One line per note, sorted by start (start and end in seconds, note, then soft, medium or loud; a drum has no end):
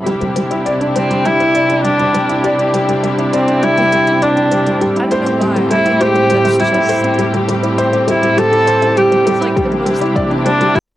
0.06 4.78 C3 medium
0.06 0.20 G3 medium
0.06 10.79 C4 medium
0.06 4.78 D4 medium
0.06 4.78 E4 medium
0.06 0.14 G4 medium
0.06 4.78 G4 medium
0.06 closed hi-hat soft
0.21 0.35 G3 medium
0.21 closed hi-hat soft
0.36 0.50 G3 medium
0.36 0.44 C5 medium
0.36 closed hi-hat medium
0.51 0.60 E4 medium
0.51 0.59 D5 medium
0.51 closed hi-hat soft
0.66 0.80 D5 medium
0.66 0.74 E5 loud
0.66 closed hi-hat soft
0.81 0.95 D4 medium
0.81 0.93 D5 medium
0.81 closed hi-hat soft
0.95 1.09 G3 medium
0.95 1.27 C4 medium
0.95 1.08 C5 loud
0.95 closed hi-hat medium
1.10 1.24 G3 medium
1.10 closed hi-hat soft
1.25 1.39 G3 medium
1.25 1.84 E4 medium
1.25 1.33 G4 medium
1.25 closed hi-hat soft
1.40 1.48 E4 medium
1.40 1.48 C5 medium
1.40 closed hi-hat soft
1.54 1.69 D5 medium
1.54 1.60 D5 medium
1.54 closed hi-hat medium
1.69 1.84 D4 medium
1.69 closed hi-hat soft
1.84 1.98 G3 medium
1.84 2.40 D4 medium
1.84 closed hi-hat soft
1.99 2.13 G3 medium
1.99 2.04 D5 medium
1.99 closed hi-hat soft
2.14 2.28 G3 medium
2.14 2.26 C5 medium
2.14 closed hi-hat medium
2.29 2.38 E4 medium
2.29 closed hi-hat soft
2.44 2.52 G4 medium
2.44 2.58 D5 medium
2.44 closed hi-hat soft
2.58 2.73 D4 medium
2.58 closed hi-hat soft
2.73 2.87 G3 medium
2.73 2.82 C5 medium
2.73 closed hi-hat medium
2.88 3.02 G3 medium
2.88 2.97 D5 medium
2.88 closed hi-hat soft
3.03 3.17 G3 medium
3.03 3.11 E5 medium
3.03 closed hi-hat soft
3.18 3.27 E4 medium
3.18 3.30 D5 medium
3.18 closed hi-hat soft
3.33 3.65 C4 medium
3.33 3.45 C5 loud
3.33 3.47 D5 medium
3.33 closed hi-hat medium
3.48 3.62 D4 medium
3.48 closed hi-hat soft
3.63 3.76 G3 medium
3.63 4.24 E4 loud
3.63 3.71 G4 medium
3.63 closed hi-hat soft
3.78 3.91 G3 medium
3.78 3.86 C5 medium
3.78 closed hi-hat soft
3.92 4.07 G3 medium
3.92 3.97 D5 medium
3.92 closed hi-hat medium
4.07 4.16 E4 medium
4.07 closed hi-hat soft
4.22 4.82 D4 medium
4.22 4.36 D5 medium
4.22 closed hi-hat soft
4.37 4.51 D4 medium
4.37 4.42 D5 medium
4.37 closed hi-hat soft
4.51 4.65 G3 medium
4.51 4.64 C5 loud
4.51 closed hi-hat medium
4.67 4.80 G3 medium
4.67 closed hi-hat soft
4.81 9.53 A2 medium
4.81 4.96 G3 medium
4.81 9.53 A3 medium
4.81 4.90 G4 medium
4.81 9.53 G4 medium
4.81 closed hi-hat soft
4.96 5.05 E4 medium
4.96 closed hi-hat soft
5.11 5.19 A4 medium
5.11 5.26 C5 loud
5.11 closed hi-hat medium
5.26 5.40 C4 medium
5.26 5.34 C5 medium
5.26 closed hi-hat soft
5.41 5.55 G3 medium
5.41 5.49 E5 loud
5.41 closed hi-hat soft
5.56 5.69 G3 medium
5.56 5.68 C5 medium
5.56 closed hi-hat soft
5.70 5.85 G3 medium
5.70 6.02 E4 medium
5.70 5.83 A4 loud
5.70 closed hi-hat medium
5.86 5.94 E4 medium
5.86 closed hi-hat soft
6.00 6.08 G4 medium
6.00 6.62 G4 loud
6.00 6.15 C5 medium
6.00 closed hi-hat soft
6.15 6.30 C4 medium
6.15 6.23 A4 medium
6.15 closed hi-hat soft
6.30 6.44 G3 medium
6.30 6.35 C5 medium
6.30 closed hi-hat medium
6.45 6.58 G3 medium
6.45 6.50 E5 medium
6.45 closed hi-hat soft
6.60 6.74 G3 medium
6.60 7.19 E4 medium
6.60 closed hi-hat soft
6.74 6.83 E4 medium
6.74 6.79 C5 medium
6.74 closed hi-hat soft
6.89 7.01 A4 loud
6.89 7.04 C5 medium
6.89 closed hi-hat medium
7.04 7.18 C4 medium
7.04 closed hi-hat soft
7.18 7.32 G3 medium
7.18 7.27 G4 medium
7.18 closed hi-hat soft
7.34 7.47 G3 medium
7.34 closed hi-hat soft
7.48 7.63 G3 medium
7.48 7.57 A4 medium
7.48 closed hi-hat medium
7.63 7.72 E4 medium
7.63 7.71 C5 medium
7.63 closed hi-hat soft
7.78 7.92 C5 medium
7.78 7.86 E5 medium
7.78 closed hi-hat soft
7.93 8.07 C4 medium
7.93 8.05 C5 medium
7.93 closed hi-hat soft
8.07 8.21 G3 medium
8.07 8.40 E4 medium
8.07 8.20 A4 loud
8.07 closed hi-hat medium
8.22 8.35 G3 medium
8.22 closed hi-hat soft
8.37 8.52 G3 medium
8.37 8.46 G4 medium
8.37 8.99 A4 loud
8.37 closed hi-hat soft
8.52 8.61 E4 medium
8.52 8.60 A4 medium
8.52 closed hi-hat soft
8.67 8.72 C5 medium
8.67 8.82 C5 medium
8.67 closed hi-hat medium
8.82 8.96 C4 medium
8.82 8.87 E5 medium
8.82 closed hi-hat soft
8.97 9.10 G3 medium
8.97 9.57 G4 medium
8.97 closed hi-hat soft
9.12 9.25 G3 medium
9.12 9.17 C5 medium
9.12 closed hi-hat soft
9.26 9.41 G3 medium
9.26 9.39 A4 medium
9.26 closed hi-hat medium
9.41 9.50 E4 medium
9.41 closed hi-hat soft
9.56 10.79 C3 medium
9.56 9.70 G3 medium
9.56 10.79 D4 medium
9.56 10.79 E4 medium
9.56 10.79 G4 medium
9.56 9.65 G4 medium
9.56 kick medium
9.56 closed hi-hat soft
9.71 9.84 G3 medium
9.71 closed hi-hat soft
9.86 10.00 G3 medium
9.86 9.94 C5 medium
9.86 closed hi-hat medium
10.01 10.10 E4 medium
10.01 10.09 D5 medium
10.01 closed hi-hat soft
10.15 10.30 D5 loud
10.15 10.24 E5 medium
10.15 kick loud
10.15 closed hi-hat soft
10.30 10.45 D4 medium
10.30 10.43 D5 medium
10.30 closed hi-hat soft
10.45 10.59 G3 medium
10.45 10.76 D4 medium
10.45 10.58 C5 loud
10.45 closed hi-hat medium
10.60 10.74 G3 medium
10.60 closed hi-hat soft
10.75 10.79 G3 medium
10.75 10.79 E4 loud
10.75 10.79 G4 medium
10.75 kick loud
10.75 closed hi-hat soft